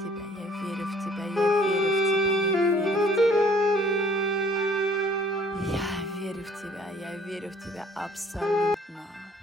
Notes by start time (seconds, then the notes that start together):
Already playing: G3 G4
1.36 G#4
1.61 G4
2.54 F4
2.69 D#4 F4
2.85 G4
2.95 G#4
3.06 G4
3.18 A#4
3.31 G#4
3.75 G4
8.41 G#4